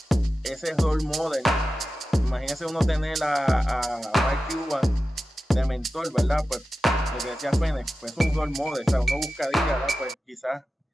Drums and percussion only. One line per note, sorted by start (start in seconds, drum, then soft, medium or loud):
0.11 kick loud
0.11 shaker soft
0.46 shaker medium
0.66 shaker soft
0.79 kick loud
0.79 shaker soft
0.99 shaker soft
1.13 shaker medium
1.33 shaker soft
1.46 kick loud
1.46 clap medium
1.46 shaker soft
1.81 shaker medium
2.01 shaker soft
2.13 kick loud
2.13 shaker soft
2.48 shaker medium
2.68 shaker soft
2.81 kick medium
2.81 shaker soft
3.16 shaker medium
3.35 shaker soft
3.48 kick loud
3.48 shaker soft
3.69 shaker soft
3.83 shaker medium
4.03 shaker soft
4.16 kick loud
4.16 clap medium
4.16 shaker soft
4.50 shaker medium
4.70 shaker soft
4.83 kick medium
4.83 shaker soft
5.18 shaker medium
5.38 shaker soft
5.50 kick loud
5.50 shaker soft
5.85 shaker medium
6.05 shaker soft
6.18 kick loud
6.18 shaker soft
6.38 shaker soft
6.52 shaker medium
6.72 shaker soft
6.85 kick loud
6.85 clap medium
6.85 shaker soft
7.06 shaker soft
7.20 shaker medium
7.40 shaker soft
7.53 kick medium
7.53 shaker soft
7.88 shaker medium
8.07 shaker soft
8.20 kick loud
8.20 claves medium
8.20 shaker soft
8.55 shaker medium
8.75 shaker soft
8.88 kick loud
8.88 shaker soft
9.08 claves medium
9.08 shaker soft
9.22 shaker medium
9.42 shaker soft
9.55 kick loud
9.55 clap medium
9.55 shaker soft
9.89 claves medium
9.89 shaker medium
10.09 shaker soft